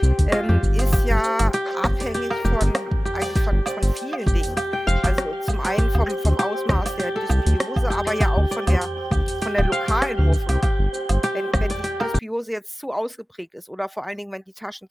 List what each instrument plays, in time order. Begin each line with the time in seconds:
Already playing: kora G4 G5
0.02 analog synth bass C2, tabla na, shaker
0.19 analog synth bass D2, kick, open hi-hat, tabla ge, shaker
0.32 kora F4, cross-stick, open hi-hat, low woodblock, shaker
0.49 analog synth bass F2, kora G4, tabla na
0.63 analog synth bass G1, kick, shaker
0.79 open hi-hat, tabla na, low woodblock, shaker
0.93 kora G4, synth texture G5, kick, open hi-hat, low woodblock, shaker
1.10 analog synth bass G1
1.24 tabla tin, shaker
1.39 analog synth bass G1, open hi-hat, tabla na, tabla tin, low woodblock, shaker
1.53 kora G4, open hi-hat, shaker
1.71 tabla na
1.84 analog synth bass G1, kora G4, kick, cross-stick, tabla ge, low woodblock, shaker
2.00 kora D5, open hi-hat, tabla tin, shaker
2.14 kora G4, open hi-hat, shaker
2.30 kora A#4, low woodblock
2.45 analog synth bass F1, kora G4, shaker
2.61 analog synth bass G1, open hi-hat, shaker
2.75 cross-stick, open hi-hat, low woodblock, shaker
2.91 kick, tabla ge
3.05 kora G4, shaker
3.22 kora D5, open hi-hat, tabla tin, low woodblock, shaker
3.36 kora G4, kick, open hi-hat, shaker
3.52 analog synth bass G1
3.66 kora D5, tabla tin, low woodblock, shaker
3.83 analog synth bass G1, open hi-hat, tabla na, tabla tin, shaker
3.97 open hi-hat, shaker
4.13 low woodblock
4.26 analog synth bass G1, kora G4, kick, tabla ge, shaker
4.43 open hi-hat, tabla tin, shaker
4.57 kora G4, open hi-hat, low woodblock, shaker
4.73 kora G5
4.87 analog synth bass F1, kora F5, tabla na, shaker
5.04 analog synth bass G1, kora G4, kick, open hi-hat, low woodblock, shaker
5.18 cross-stick, open hi-hat, shaker
5.48 kick, low woodblock, shaker
5.65 kora G4, open hi-hat, tabla na, shaker
5.78 kora G4, kick, open hi-hat, shaker
5.95 analog synth bass D2, low woodblock
6.08 tabla tin, shaker
6.25 analog synth bass D2, open hi-hat, tabla na, tabla tin, shaker
6.39 kora G4, open hi-hat, low woodblock, shaker
6.55 tabla na
6.69 analog synth bass D2, kora G4, kick, cross-stick, tabla ge, shaker
6.85 kora D5, open hi-hat, tabla tin, low woodblock, shaker
6.99 kora G4, open hi-hat, shaker
7.16 kora A4
7.29 analog synth bass C2, kora G4, low woodblock, shaker
7.46 analog synth bass D2, open hi-hat, shaker
7.60 cross-stick, open hi-hat, shaker
7.76 kick, tabla ge, low woodblock
7.90 kora G4, shaker
8.06 kora D5, open hi-hat, tabla tin, shaker
8.20 kora G4, kick, open hi-hat, low woodblock, shaker
8.37 analog synth bass D2
8.51 kora D5, tabla tin, shaker
8.67 analog synth bass D2, open hi-hat, tabla na, tabla tin, tabla ge, low woodblock, shaker
8.81 open hi-hat, shaker
8.98 tabla na
9.11 analog synth bass D2, kora G4, kick, tabla ge, low woodblock, shaker
9.27 open hi-hat, tabla tin, shaker
9.42 kora G4, open hi-hat, shaker
9.58 analog synth bass D1, kora G5, low woodblock
9.72 kora F5, tabla na, shaker
9.88 kora G4, kick, open hi-hat, shaker
10.02 cross-stick, open hi-hat, low woodblock, shaker
10.19 analog synth bass D2
10.32 kick, shaker
10.49 analog synth bass C2, kora G4, open hi-hat, tabla na, low woodblock, shaker
10.63 kora G4, kick, open hi-hat, low woodblock, shaker
10.79 analog synth bass G1
10.93 tabla tin, shaker
11.09 analog synth bass G1, open hi-hat, tabla na, tabla tin, low woodblock, shaker
11.23 kora G4, open hi-hat, shaker
11.40 tabla na
11.54 analog synth bass G1, kora G4, kick, cross-stick, tabla ge, low woodblock, shaker
11.70 kora D5, open hi-hat, tabla tin, shaker
11.84 kora G4, open hi-hat, shaker
12.00 kora A#4, low woodblock
12.14 analog synth bass F1, kora G4, shaker